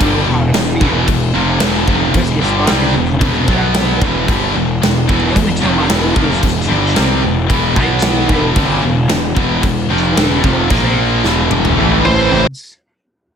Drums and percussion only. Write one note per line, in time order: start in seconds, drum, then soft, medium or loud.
0.01 kick loud
0.01 crash medium
0.54 snare loud
0.54 crash medium
0.81 kick loud
1.08 kick medium
1.08 crash medium
1.60 snare loud
1.60 crash medium
1.88 kick loud
2.14 kick medium
2.14 crash medium
2.67 snare loud
2.67 crash soft
3.21 kick loud
3.21 crash medium
3.48 kick loud
3.74 snare loud
3.74 crash medium
4.02 kick loud
4.28 kick loud
4.28 crash medium
4.83 snare loud
4.83 crash medium
5.09 kick loud
5.36 kick medium
5.36 crash medium
5.90 snare loud
5.90 crash medium
6.16 kick loud
6.43 kick loud
6.43 crash medium
6.96 snare medium
6.96 crash medium
7.50 kick loud
7.50 crash medium
7.76 kick loud
8.02 snare loud
8.02 crash medium
8.29 kick loud
8.56 kick loud
8.56 crash medium
9.09 snare loud
9.09 crash medium
9.37 kick loud
9.63 kick medium
9.63 crash medium
10.17 snare loud
10.17 crash medium
10.44 kick loud
10.70 kick loud
10.70 crash medium
11.24 snare medium
11.51 mid tom medium
11.65 floor tom medium